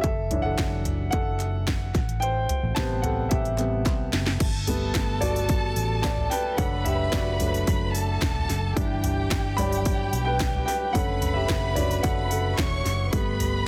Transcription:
0.01 F#1 A4 E5, kick, closed hi-hat
0.30 E3 F#3 D4, closed hi-hat, floor tom
0.42 F#1 A4 F#5
0.58 F#1, kick, snare, clap, closed hi-hat
0.85 closed hi-hat, floor tom
1.11 F#1 A4 F#5, kick, closed hi-hat
1.40 clap, closed hi-hat
1.68 kick, snare, clap, closed hi-hat
1.94 A1, kick, snare, closed hi-hat
2.09 closed hi-hat
2.20 C5 G5, closed hi-hat
2.49 closed hi-hat, floor tom
2.63 A1
2.75 A1 C3 G3 B3 C5 A5, kick, snare, clap, closed hi-hat
3.02 A4 F#5, closed hi-hat, floor tom
3.29 A1 G4 E5, kick, closed hi-hat
3.45 closed hi-hat
3.58 C3 G3 B3, clap, closed hi-hat
3.86 C2, kick, snare, clap, closed hi-hat
4.13 F#1, snare, closed hi-hat
4.27 snare
4.40 G1 A4 A5, kick, open hi-hat, crash
4.67 G3 A3 B3, floor tom, open hi-hat
4.95 G1, kick, snare, clap, open hi-hat
5.21 F#4 D5, floor tom, open hi-hat
5.36 open hi-hat
5.49 kick, open hi-hat
5.76 A1, open hi-hat
6.02 D5 A5, kick, snare, clap, open hi-hat
6.17 floor tom
6.30 B4 G5, snare, open hi-hat
6.57 F#1 F#3 A3 D4 A4 B4 F#5 B5, kick, open hi-hat
6.84 G4 E5, floor tom, open hi-hat
7.12 F#1 F#4 D5, kick, snare, clap, open hi-hat
7.40 F#3 A3 D4, floor tom, open hi-hat
7.54 open hi-hat
7.67 F#1, kick, open hi-hat
7.94 A4 A5, open hi-hat
8.22 E1, kick, snare, clap, open hi-hat
8.35 floor tom
8.49 F#1, snare, open hi-hat
8.76 G1 E3 G3 D4 G4 G5, kick, open hi-hat
9.04 floor tom, open hi-hat
9.31 G1, kick, snare, clap, open hi-hat
9.57 F#3 G3 D4 D5 B5, floor tom, open hi-hat
9.72 open hi-hat
9.85 kick, open hi-hat
10.13 B1, open hi-hat
10.25 B4 G5
10.40 kick, snare, clap, open hi-hat
10.54 floor tom
10.66 B4 G5, snare, open hi-hat
10.93 F#1 D3 A3 C#4 A4 B4 F#5 B5, kick, open hi-hat
11.22 floor tom, open hi-hat
11.34 G4 E5
11.49 F#1, kick, snare, clap, open hi-hat
11.75 D3 A3 C#4 F#4 D5, floor tom, open hi-hat
11.91 open hi-hat
12.03 F#1 A4 F#5, kick, open hi-hat
12.30 A4 F#5, open hi-hat
12.58 E1 C#5 C#6, kick, snare, clap, open hi-hat
12.85 F#1, snare, open hi-hat
13.12 G3 A3 B3 B4 B5, kick, open hi-hat
13.40 floor tom, open hi-hat

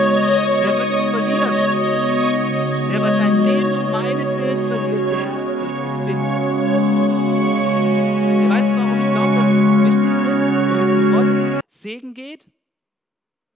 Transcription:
Already playing: C#3 G#3 B3 D#4 F#4 C#5 D#5
3.23 C#6
4.15 C#4
9.49 F6

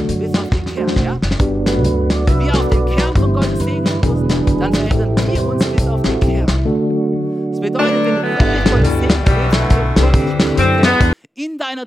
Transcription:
Already playing: D3 F#3 A3 D4 F#4 A4
0.09 F#2, closed hi-hat
0.34 snare, closed hi-hat
0.52 E2, kick, snare
0.66 snare
0.77 F#3 A3 D4 F#4 C5
0.88 snare
0.96 E1, kick, snare
1.22 F#1, snare
1.31 snare
1.39 G1 G2 B3 D4 F#4 G4, kick, closed hi-hat
1.66 F#3 A3 B3 D4 F#4 B4, snare, closed hi-hat
1.84 D2, closed hi-hat
2.10 D5, snare, closed hi-hat
2.27 C2 B4 E5, kick, closed hi-hat
2.54 B3 D4 F#4 A4 B4 D5, snare, closed hi-hat
2.72 B1, kick, closed hi-hat
2.98 D5, snare, closed hi-hat
3.15 G1 G2 D3 E3 G3 B3 C4 D#4 E4 G4 C5, kick, closed hi-hat
3.21 E4
3.42 snare, closed hi-hat
3.60 G2 E4 B4, closed hi-hat
3.86 snare, closed hi-hat
4.03 E1 D3 E3 F#3 G#3 B3 D4 E4 G#4 B4, kick, closed hi-hat
4.29 B3 D4 E4 G#4, snare, closed hi-hat
4.47 F#1, kick, closed hi-hat
4.74 G#1, snare, closed hi-hat
4.91 A1 A2 C4 E4 G4 A4, kick, closed hi-hat
5.17 C3 G3 B4, snare, closed hi-hat
5.28 E4 G4 C5
5.34 E2, closed hi-hat
5.61 C4 E4 A4, snare, closed hi-hat
5.78 C2, kick, closed hi-hat
6.04 A1 C4 E4 F#4 G4 A4, snare, closed hi-hat
6.21 B1 G4, kick, closed hi-hat
6.41 D#4
6.48 C2 E4, snare, closed hi-hat
6.65 D3 A3 D4 F#4 A4
6.90 D3 F#3 A3
7.79 F#3 A3 D4 F#4 A#4
7.85 B4
8.22 D3 E3 B3
8.40 G1 G2 B3 D4 E4 G4 A4, kick, crash
8.65 B3 D4 E4 G4 A4, snare, closed hi-hat
8.82 D2 B2 E3 G3, closed hi-hat
9.10 snare, closed hi-hat
9.26 B1 B2 E3 G3, kick, closed hi-hat
9.51 D3 E3 A3, snare, closed hi-hat
9.70 B1, kick, closed hi-hat
9.96 C2 E3 G3 B3 C4 D4 E4 G4 A4, snare, closed hi-hat
10.13 D2 D3 C4 D4 E4 G4 A4, kick, closed hi-hat
10.39 C4 D4 E4 G4 A4, snare, closed hi-hat
10.57 F#2 C4, closed hi-hat
10.83 D3 G#3 B3, snare, closed hi-hat
11.00 E2 E3 B3 D4 E4 G#4 B4, kick, closed hi-hat

